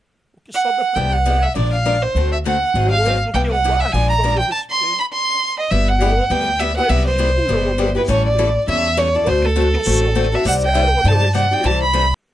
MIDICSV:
0, 0, Header, 1, 4, 480
1, 0, Start_track
1, 0, Tempo, 296589
1, 1565, Time_signature, 4, 2, 24, 8
1, 19654, End_track
2, 0, Start_track
2, 0, Title_t, "Violin"
2, 0, Program_c, 0, 40
2, 884, Note_on_c, 0, 78, 74
2, 1544, Note_on_c, 0, 79, 67
2, 1568, Note_off_c, 0, 78, 0
2, 1827, Note_on_c, 0, 78, 67
2, 1851, Note_off_c, 0, 79, 0
2, 2311, Note_on_c, 0, 76, 63
2, 2335, Note_off_c, 0, 78, 0
2, 2520, Note_off_c, 0, 76, 0
2, 2529, Note_on_c, 0, 74, 69
2, 2785, Note_off_c, 0, 74, 0
2, 2799, Note_on_c, 0, 77, 68
2, 3280, Note_on_c, 0, 72, 69
2, 3304, Note_off_c, 0, 77, 0
2, 3750, Note_off_c, 0, 72, 0
2, 3759, Note_on_c, 0, 76, 64
2, 3852, Note_off_c, 0, 76, 0
2, 3970, Note_on_c, 0, 78, 72
2, 4673, Note_off_c, 0, 78, 0
2, 4710, Note_on_c, 0, 77, 80
2, 5163, Note_off_c, 0, 77, 0
2, 5404, Note_on_c, 0, 79, 74
2, 5530, Note_off_c, 0, 79, 0
2, 5686, Note_on_c, 0, 78, 75
2, 6155, Note_on_c, 0, 76, 69
2, 6180, Note_off_c, 0, 78, 0
2, 6352, Note_on_c, 0, 80, 76
2, 6376, Note_off_c, 0, 76, 0
2, 6611, Note_off_c, 0, 80, 0
2, 6621, Note_on_c, 0, 82, 83
2, 7078, Note_off_c, 0, 82, 0
2, 7101, Note_on_c, 0, 79, 77
2, 7300, Note_off_c, 0, 79, 0
2, 7310, Note_on_c, 0, 81, 77
2, 7438, Note_off_c, 0, 81, 0
2, 7603, Note_on_c, 0, 84, 87
2, 8049, Note_off_c, 0, 84, 0
2, 8089, Note_on_c, 0, 83, 75
2, 8179, Note_off_c, 0, 83, 0
2, 8298, Note_on_c, 0, 84, 82
2, 8995, Note_off_c, 0, 84, 0
2, 9051, Note_on_c, 0, 75, 69
2, 9239, Note_on_c, 0, 76, 78
2, 9263, Note_off_c, 0, 75, 0
2, 9528, Note_on_c, 0, 78, 75
2, 9552, Note_off_c, 0, 76, 0
2, 10215, Note_on_c, 0, 79, 82
2, 10240, Note_off_c, 0, 78, 0
2, 10676, Note_on_c, 0, 76, 76
2, 10700, Note_off_c, 0, 79, 0
2, 10944, Note_off_c, 0, 76, 0
2, 10954, Note_on_c, 0, 78, 80
2, 11160, Note_on_c, 0, 76, 80
2, 11184, Note_off_c, 0, 78, 0
2, 11437, Note_off_c, 0, 76, 0
2, 11445, Note_on_c, 0, 72, 74
2, 12815, Note_off_c, 0, 72, 0
2, 12889, Note_on_c, 0, 71, 72
2, 12978, Note_off_c, 0, 71, 0
2, 13111, Note_on_c, 0, 73, 73
2, 13343, Note_off_c, 0, 73, 0
2, 13353, Note_on_c, 0, 74, 84
2, 13989, Note_off_c, 0, 74, 0
2, 14064, Note_on_c, 0, 76, 88
2, 14535, Note_on_c, 0, 73, 76
2, 14559, Note_off_c, 0, 76, 0
2, 14818, Note_on_c, 0, 74, 79
2, 14842, Note_off_c, 0, 73, 0
2, 15028, Note_on_c, 0, 72, 76
2, 15052, Note_off_c, 0, 74, 0
2, 15295, Note_on_c, 0, 69, 79
2, 15319, Note_off_c, 0, 72, 0
2, 16747, Note_on_c, 0, 76, 77
2, 16771, Note_off_c, 0, 69, 0
2, 16935, Note_off_c, 0, 76, 0
2, 16950, Note_on_c, 0, 78, 79
2, 17067, Note_off_c, 0, 78, 0
2, 17230, Note_on_c, 0, 79, 83
2, 17928, Note_on_c, 0, 81, 90
2, 17953, Note_off_c, 0, 79, 0
2, 18364, Note_off_c, 0, 81, 0
2, 18373, Note_on_c, 0, 78, 81
2, 18660, Note_on_c, 0, 79, 84
2, 18685, Note_off_c, 0, 78, 0
2, 18869, Note_on_c, 0, 81, 85
2, 18894, Note_off_c, 0, 79, 0
2, 19129, Note_off_c, 0, 81, 0
2, 19139, Note_on_c, 0, 83, 85
2, 19654, Note_off_c, 0, 83, 0
2, 19654, End_track
3, 0, Start_track
3, 0, Title_t, "Steel-string acoustic guitar"
3, 0, Program_c, 1, 25
3, 1551, Note_on_c, 1, 48, 58
3, 1556, Note_on_c, 1, 55, 57
3, 1562, Note_on_c, 1, 59, 56
3, 1563, Note_on_c, 1, 64, 57
3, 1565, Note_on_c, 1, 67, 64
3, 1866, Note_off_c, 1, 48, 0
3, 1868, Note_off_c, 1, 55, 0
3, 1871, Note_off_c, 1, 59, 0
3, 1872, Note_off_c, 1, 64, 0
3, 1873, Note_off_c, 1, 67, 0
3, 2030, Note_on_c, 1, 48, 65
3, 2033, Note_on_c, 1, 55, 66
3, 2039, Note_on_c, 1, 59, 77
3, 2042, Note_on_c, 1, 67, 70
3, 2043, Note_on_c, 1, 64, 78
3, 2207, Note_off_c, 1, 48, 0
3, 2208, Note_off_c, 1, 55, 0
3, 2211, Note_off_c, 1, 59, 0
3, 2212, Note_off_c, 1, 67, 0
3, 2213, Note_off_c, 1, 64, 0
3, 2507, Note_on_c, 1, 53, 54
3, 2516, Note_on_c, 1, 56, 59
3, 2516, Note_on_c, 1, 62, 59
3, 2521, Note_on_c, 1, 70, 56
3, 2528, Note_on_c, 1, 65, 58
3, 2824, Note_off_c, 1, 53, 0
3, 2829, Note_off_c, 1, 56, 0
3, 2829, Note_off_c, 1, 62, 0
3, 2831, Note_off_c, 1, 70, 0
3, 2834, Note_off_c, 1, 65, 0
3, 2998, Note_on_c, 1, 53, 57
3, 3002, Note_on_c, 1, 62, 72
3, 3003, Note_on_c, 1, 56, 67
3, 3011, Note_on_c, 1, 70, 70
3, 3015, Note_on_c, 1, 65, 67
3, 3171, Note_off_c, 1, 53, 0
3, 3173, Note_off_c, 1, 56, 0
3, 3173, Note_off_c, 1, 62, 0
3, 3177, Note_off_c, 1, 70, 0
3, 3179, Note_off_c, 1, 65, 0
3, 3493, Note_on_c, 1, 50, 54
3, 3499, Note_on_c, 1, 57, 56
3, 3502, Note_on_c, 1, 66, 58
3, 3505, Note_on_c, 1, 60, 55
3, 3510, Note_on_c, 1, 69, 62
3, 3798, Note_off_c, 1, 50, 0
3, 3801, Note_off_c, 1, 57, 0
3, 3802, Note_off_c, 1, 66, 0
3, 3803, Note_off_c, 1, 60, 0
3, 3806, Note_off_c, 1, 69, 0
3, 3972, Note_on_c, 1, 50, 64
3, 3977, Note_on_c, 1, 57, 67
3, 3980, Note_on_c, 1, 60, 70
3, 3981, Note_on_c, 1, 66, 74
3, 3985, Note_on_c, 1, 69, 80
3, 4138, Note_off_c, 1, 50, 0
3, 4141, Note_off_c, 1, 57, 0
3, 4142, Note_off_c, 1, 60, 0
3, 4143, Note_off_c, 1, 66, 0
3, 4145, Note_off_c, 1, 69, 0
3, 4452, Note_on_c, 1, 54, 57
3, 4453, Note_on_c, 1, 51, 56
3, 4456, Note_on_c, 1, 60, 56
3, 4460, Note_on_c, 1, 68, 57
3, 4462, Note_on_c, 1, 63, 62
3, 4757, Note_off_c, 1, 54, 0
3, 4758, Note_off_c, 1, 51, 0
3, 4759, Note_off_c, 1, 60, 0
3, 4761, Note_off_c, 1, 68, 0
3, 4762, Note_off_c, 1, 63, 0
3, 4941, Note_on_c, 1, 54, 68
3, 4944, Note_on_c, 1, 51, 61
3, 4948, Note_on_c, 1, 60, 63
3, 4954, Note_on_c, 1, 68, 72
3, 4957, Note_on_c, 1, 63, 67
3, 5103, Note_off_c, 1, 54, 0
3, 5104, Note_off_c, 1, 51, 0
3, 5106, Note_off_c, 1, 60, 0
3, 5109, Note_off_c, 1, 68, 0
3, 5111, Note_off_c, 1, 63, 0
3, 5417, Note_on_c, 1, 48, 56
3, 5424, Note_on_c, 1, 55, 54
3, 5427, Note_on_c, 1, 59, 62
3, 5432, Note_on_c, 1, 64, 64
3, 5433, Note_on_c, 1, 67, 57
3, 5720, Note_off_c, 1, 48, 0
3, 5723, Note_off_c, 1, 55, 0
3, 5725, Note_off_c, 1, 59, 0
3, 5727, Note_off_c, 1, 64, 0
3, 5728, Note_off_c, 1, 67, 0
3, 5896, Note_on_c, 1, 48, 69
3, 5898, Note_on_c, 1, 55, 65
3, 5907, Note_on_c, 1, 64, 69
3, 5908, Note_on_c, 1, 59, 66
3, 5912, Note_on_c, 1, 67, 82
3, 6060, Note_off_c, 1, 48, 0
3, 6061, Note_off_c, 1, 55, 0
3, 6066, Note_off_c, 1, 59, 0
3, 6066, Note_off_c, 1, 64, 0
3, 6068, Note_off_c, 1, 67, 0
3, 6375, Note_on_c, 1, 53, 53
3, 6378, Note_on_c, 1, 56, 67
3, 6384, Note_on_c, 1, 62, 57
3, 6387, Note_on_c, 1, 70, 64
3, 6389, Note_on_c, 1, 65, 68
3, 6678, Note_off_c, 1, 53, 0
3, 6680, Note_off_c, 1, 56, 0
3, 6683, Note_off_c, 1, 62, 0
3, 6685, Note_off_c, 1, 65, 0
3, 6685, Note_off_c, 1, 70, 0
3, 6852, Note_on_c, 1, 53, 61
3, 6856, Note_on_c, 1, 56, 73
3, 6865, Note_on_c, 1, 62, 68
3, 6869, Note_on_c, 1, 65, 70
3, 6871, Note_on_c, 1, 70, 68
3, 7018, Note_off_c, 1, 53, 0
3, 7020, Note_off_c, 1, 56, 0
3, 7025, Note_off_c, 1, 62, 0
3, 7027, Note_off_c, 1, 65, 0
3, 7028, Note_off_c, 1, 70, 0
3, 9245, Note_on_c, 1, 55, 58
3, 9253, Note_on_c, 1, 59, 56
3, 9253, Note_on_c, 1, 64, 58
3, 9263, Note_on_c, 1, 67, 68
3, 9552, Note_off_c, 1, 55, 0
3, 9556, Note_off_c, 1, 59, 0
3, 9556, Note_off_c, 1, 64, 0
3, 9561, Note_off_c, 1, 67, 0
3, 9720, Note_on_c, 1, 55, 70
3, 9732, Note_on_c, 1, 59, 75
3, 9737, Note_on_c, 1, 64, 78
3, 9739, Note_on_c, 1, 67, 81
3, 9891, Note_off_c, 1, 55, 0
3, 9896, Note_off_c, 1, 59, 0
3, 9899, Note_off_c, 1, 64, 0
3, 9900, Note_off_c, 1, 67, 0
3, 10196, Note_on_c, 1, 55, 59
3, 10203, Note_on_c, 1, 59, 63
3, 10208, Note_on_c, 1, 64, 62
3, 10211, Note_on_c, 1, 67, 66
3, 10507, Note_off_c, 1, 55, 0
3, 10510, Note_off_c, 1, 59, 0
3, 10513, Note_off_c, 1, 64, 0
3, 10514, Note_off_c, 1, 67, 0
3, 10676, Note_on_c, 1, 55, 68
3, 10683, Note_on_c, 1, 59, 72
3, 10688, Note_on_c, 1, 64, 73
3, 10695, Note_on_c, 1, 67, 72
3, 10848, Note_off_c, 1, 55, 0
3, 10851, Note_off_c, 1, 59, 0
3, 10854, Note_off_c, 1, 64, 0
3, 10857, Note_off_c, 1, 67, 0
3, 10960, Note_on_c, 1, 67, 46
3, 10971, Note_on_c, 1, 64, 45
3, 10979, Note_on_c, 1, 59, 43
3, 11136, Note_off_c, 1, 59, 0
3, 11148, Note_off_c, 1, 64, 0
3, 11151, Note_off_c, 1, 67, 0
3, 11153, Note_on_c, 1, 48, 62
3, 11155, Note_on_c, 1, 55, 60
3, 11156, Note_on_c, 1, 59, 68
3, 11167, Note_on_c, 1, 64, 67
3, 11170, Note_on_c, 1, 67, 67
3, 11465, Note_off_c, 1, 48, 0
3, 11465, Note_off_c, 1, 55, 0
3, 11466, Note_off_c, 1, 59, 0
3, 11472, Note_off_c, 1, 64, 0
3, 11473, Note_off_c, 1, 67, 0
3, 11620, Note_on_c, 1, 48, 70
3, 11629, Note_on_c, 1, 55, 78
3, 11630, Note_on_c, 1, 59, 76
3, 11637, Note_on_c, 1, 64, 75
3, 11639, Note_on_c, 1, 67, 85
3, 11799, Note_off_c, 1, 48, 0
3, 11803, Note_off_c, 1, 55, 0
3, 11804, Note_off_c, 1, 59, 0
3, 11807, Note_off_c, 1, 64, 0
3, 11809, Note_off_c, 1, 67, 0
3, 12111, Note_on_c, 1, 48, 60
3, 12118, Note_on_c, 1, 55, 61
3, 12120, Note_on_c, 1, 59, 65
3, 12122, Note_on_c, 1, 64, 68
3, 12127, Note_on_c, 1, 67, 67
3, 12423, Note_off_c, 1, 48, 0
3, 12427, Note_off_c, 1, 55, 0
3, 12427, Note_off_c, 1, 59, 0
3, 12428, Note_off_c, 1, 64, 0
3, 12431, Note_off_c, 1, 67, 0
3, 12593, Note_on_c, 1, 48, 75
3, 12593, Note_on_c, 1, 55, 71
3, 12598, Note_on_c, 1, 64, 72
3, 12602, Note_on_c, 1, 59, 74
3, 12607, Note_on_c, 1, 67, 80
3, 12765, Note_off_c, 1, 48, 0
3, 12765, Note_off_c, 1, 55, 0
3, 12768, Note_off_c, 1, 64, 0
3, 12770, Note_off_c, 1, 59, 0
3, 12772, Note_off_c, 1, 67, 0
3, 12863, Note_on_c, 1, 67, 51
3, 12883, Note_on_c, 1, 64, 44
3, 12891, Note_on_c, 1, 59, 39
3, 13065, Note_off_c, 1, 67, 0
3, 13074, Note_on_c, 1, 52, 65
3, 13075, Note_off_c, 1, 64, 0
3, 13078, Note_off_c, 1, 59, 0
3, 13080, Note_on_c, 1, 55, 61
3, 13087, Note_on_c, 1, 61, 73
3, 13092, Note_on_c, 1, 69, 78
3, 13094, Note_on_c, 1, 64, 69
3, 13384, Note_off_c, 1, 52, 0
3, 13387, Note_off_c, 1, 55, 0
3, 13390, Note_off_c, 1, 61, 0
3, 13393, Note_off_c, 1, 69, 0
3, 13394, Note_off_c, 1, 64, 0
3, 13569, Note_on_c, 1, 52, 74
3, 13573, Note_on_c, 1, 55, 77
3, 13574, Note_on_c, 1, 61, 75
3, 13576, Note_on_c, 1, 64, 78
3, 13576, Note_on_c, 1, 69, 83
3, 13733, Note_off_c, 1, 52, 0
3, 13735, Note_off_c, 1, 55, 0
3, 13735, Note_off_c, 1, 61, 0
3, 13736, Note_off_c, 1, 64, 0
3, 13736, Note_off_c, 1, 69, 0
3, 14045, Note_on_c, 1, 52, 60
3, 14049, Note_on_c, 1, 55, 60
3, 14051, Note_on_c, 1, 61, 68
3, 14056, Note_on_c, 1, 64, 70
3, 14056, Note_on_c, 1, 69, 63
3, 14350, Note_off_c, 1, 52, 0
3, 14351, Note_off_c, 1, 55, 0
3, 14352, Note_off_c, 1, 61, 0
3, 14355, Note_off_c, 1, 64, 0
3, 14355, Note_off_c, 1, 69, 0
3, 14519, Note_on_c, 1, 52, 71
3, 14520, Note_on_c, 1, 55, 77
3, 14523, Note_on_c, 1, 61, 79
3, 14524, Note_on_c, 1, 64, 78
3, 14528, Note_on_c, 1, 69, 67
3, 14688, Note_off_c, 1, 52, 0
3, 14688, Note_off_c, 1, 55, 0
3, 14690, Note_off_c, 1, 61, 0
3, 14690, Note_off_c, 1, 64, 0
3, 14692, Note_off_c, 1, 69, 0
3, 14803, Note_on_c, 1, 69, 47
3, 14813, Note_on_c, 1, 64, 42
3, 14823, Note_on_c, 1, 61, 39
3, 14986, Note_off_c, 1, 69, 0
3, 14990, Note_off_c, 1, 61, 0
3, 14991, Note_on_c, 1, 57, 62
3, 14994, Note_on_c, 1, 50, 61
3, 14995, Note_off_c, 1, 64, 0
3, 14996, Note_on_c, 1, 60, 66
3, 15002, Note_on_c, 1, 66, 66
3, 15005, Note_on_c, 1, 69, 65
3, 15302, Note_off_c, 1, 57, 0
3, 15304, Note_off_c, 1, 50, 0
3, 15305, Note_off_c, 1, 60, 0
3, 15308, Note_off_c, 1, 66, 0
3, 15310, Note_off_c, 1, 69, 0
3, 15465, Note_on_c, 1, 50, 80
3, 15470, Note_on_c, 1, 57, 66
3, 15476, Note_on_c, 1, 60, 77
3, 15480, Note_on_c, 1, 66, 77
3, 15481, Note_on_c, 1, 69, 72
3, 15641, Note_off_c, 1, 50, 0
3, 15643, Note_off_c, 1, 57, 0
3, 15646, Note_off_c, 1, 60, 0
3, 15648, Note_off_c, 1, 66, 0
3, 15648, Note_off_c, 1, 69, 0
3, 15954, Note_on_c, 1, 50, 60
3, 15955, Note_on_c, 1, 57, 66
3, 15958, Note_on_c, 1, 60, 64
3, 15966, Note_on_c, 1, 66, 65
3, 15967, Note_on_c, 1, 69, 70
3, 16264, Note_off_c, 1, 50, 0
3, 16264, Note_off_c, 1, 57, 0
3, 16266, Note_off_c, 1, 60, 0
3, 16270, Note_off_c, 1, 66, 0
3, 16270, Note_off_c, 1, 69, 0
3, 16430, Note_on_c, 1, 50, 68
3, 16432, Note_on_c, 1, 57, 66
3, 16435, Note_on_c, 1, 60, 70
3, 16441, Note_on_c, 1, 69, 74
3, 16442, Note_on_c, 1, 66, 75
3, 16603, Note_off_c, 1, 50, 0
3, 16604, Note_off_c, 1, 57, 0
3, 16606, Note_off_c, 1, 60, 0
3, 16609, Note_off_c, 1, 66, 0
3, 16609, Note_off_c, 1, 69, 0
3, 16703, Note_on_c, 1, 69, 50
3, 16718, Note_on_c, 1, 66, 42
3, 16730, Note_on_c, 1, 60, 39
3, 16894, Note_off_c, 1, 60, 0
3, 16905, Note_off_c, 1, 69, 0
3, 16912, Note_off_c, 1, 66, 0
3, 16912, Note_on_c, 1, 55, 69
3, 16913, Note_on_c, 1, 48, 57
3, 16913, Note_on_c, 1, 60, 60
3, 16918, Note_on_c, 1, 63, 69
3, 16921, Note_on_c, 1, 67, 70
3, 16923, Note_on_c, 1, 74, 63
3, 17224, Note_off_c, 1, 48, 0
3, 17224, Note_off_c, 1, 55, 0
3, 17224, Note_off_c, 1, 60, 0
3, 17226, Note_off_c, 1, 63, 0
3, 17228, Note_off_c, 1, 67, 0
3, 17229, Note_off_c, 1, 74, 0
3, 17390, Note_on_c, 1, 48, 72
3, 17394, Note_on_c, 1, 55, 77
3, 17398, Note_on_c, 1, 60, 73
3, 17401, Note_on_c, 1, 63, 82
3, 17402, Note_on_c, 1, 67, 79
3, 17407, Note_on_c, 1, 74, 75
3, 17564, Note_off_c, 1, 48, 0
3, 17566, Note_off_c, 1, 55, 0
3, 17568, Note_off_c, 1, 60, 0
3, 17570, Note_off_c, 1, 63, 0
3, 17570, Note_off_c, 1, 67, 0
3, 17572, Note_off_c, 1, 74, 0
3, 17878, Note_on_c, 1, 48, 59
3, 17879, Note_on_c, 1, 55, 67
3, 17883, Note_on_c, 1, 60, 66
3, 17885, Note_on_c, 1, 67, 61
3, 17889, Note_on_c, 1, 63, 69
3, 17890, Note_on_c, 1, 74, 66
3, 18187, Note_off_c, 1, 48, 0
3, 18188, Note_off_c, 1, 55, 0
3, 18190, Note_off_c, 1, 60, 0
3, 18191, Note_off_c, 1, 67, 0
3, 18192, Note_off_c, 1, 63, 0
3, 18193, Note_off_c, 1, 74, 0
3, 18355, Note_on_c, 1, 48, 67
3, 18358, Note_on_c, 1, 60, 72
3, 18361, Note_on_c, 1, 55, 75
3, 18363, Note_on_c, 1, 63, 67
3, 18371, Note_on_c, 1, 67, 68
3, 18371, Note_on_c, 1, 74, 79
3, 18527, Note_off_c, 1, 48, 0
3, 18529, Note_off_c, 1, 60, 0
3, 18530, Note_off_c, 1, 55, 0
3, 18531, Note_off_c, 1, 63, 0
3, 18535, Note_off_c, 1, 67, 0
3, 18535, Note_off_c, 1, 74, 0
3, 18628, Note_on_c, 1, 74, 46
3, 18632, Note_on_c, 1, 67, 41
3, 18641, Note_on_c, 1, 63, 43
3, 18652, Note_on_c, 1, 60, 42
3, 18817, Note_off_c, 1, 60, 0
3, 18822, Note_on_c, 1, 48, 60
3, 18829, Note_off_c, 1, 63, 0
3, 18829, Note_off_c, 1, 74, 0
3, 18831, Note_off_c, 1, 67, 0
3, 18834, Note_on_c, 1, 52, 69
3, 18835, Note_on_c, 1, 55, 66
3, 18836, Note_on_c, 1, 60, 69
3, 18839, Note_on_c, 1, 64, 70
3, 18841, Note_on_c, 1, 69, 65
3, 19140, Note_off_c, 1, 48, 0
3, 19146, Note_off_c, 1, 52, 0
3, 19146, Note_off_c, 1, 55, 0
3, 19147, Note_off_c, 1, 60, 0
3, 19149, Note_off_c, 1, 64, 0
3, 19150, Note_off_c, 1, 69, 0
3, 19309, Note_on_c, 1, 48, 75
3, 19313, Note_on_c, 1, 52, 79
3, 19318, Note_on_c, 1, 55, 72
3, 19319, Note_on_c, 1, 64, 81
3, 19322, Note_on_c, 1, 60, 79
3, 19328, Note_on_c, 1, 69, 85
3, 19485, Note_off_c, 1, 48, 0
3, 19487, Note_off_c, 1, 52, 0
3, 19489, Note_off_c, 1, 55, 0
3, 19490, Note_off_c, 1, 64, 0
3, 19492, Note_off_c, 1, 60, 0
3, 19494, Note_off_c, 1, 69, 0
3, 19654, End_track
4, 0, Start_track
4, 0, Title_t, "Upright bass"
4, 0, Program_c, 2, 32
4, 1552, Note_on_c, 2, 36, 65
4, 2326, Note_off_c, 2, 36, 0
4, 2523, Note_on_c, 2, 34, 70
4, 3293, Note_off_c, 2, 34, 0
4, 3476, Note_on_c, 2, 38, 66
4, 4249, Note_off_c, 2, 38, 0
4, 4437, Note_on_c, 2, 32, 68
4, 5209, Note_off_c, 2, 32, 0
4, 5403, Note_on_c, 2, 36, 66
4, 6172, Note_off_c, 2, 36, 0
4, 6365, Note_on_c, 2, 34, 70
4, 7134, Note_off_c, 2, 34, 0
4, 9246, Note_on_c, 2, 31, 77
4, 10012, Note_off_c, 2, 31, 0
4, 10196, Note_on_c, 2, 38, 68
4, 10966, Note_off_c, 2, 38, 0
4, 11155, Note_on_c, 2, 36, 75
4, 11925, Note_off_c, 2, 36, 0
4, 12113, Note_on_c, 2, 31, 71
4, 12883, Note_off_c, 2, 31, 0
4, 13083, Note_on_c, 2, 33, 75
4, 13849, Note_off_c, 2, 33, 0
4, 14041, Note_on_c, 2, 40, 69
4, 14808, Note_off_c, 2, 40, 0
4, 15004, Note_on_c, 2, 38, 75
4, 15770, Note_off_c, 2, 38, 0
4, 15968, Note_on_c, 2, 33, 70
4, 16733, Note_off_c, 2, 33, 0
4, 16916, Note_on_c, 2, 36, 72
4, 17686, Note_off_c, 2, 36, 0
4, 17873, Note_on_c, 2, 43, 75
4, 18645, Note_off_c, 2, 43, 0
4, 18842, Note_on_c, 2, 36, 78
4, 19612, Note_off_c, 2, 36, 0
4, 19654, End_track
0, 0, End_of_file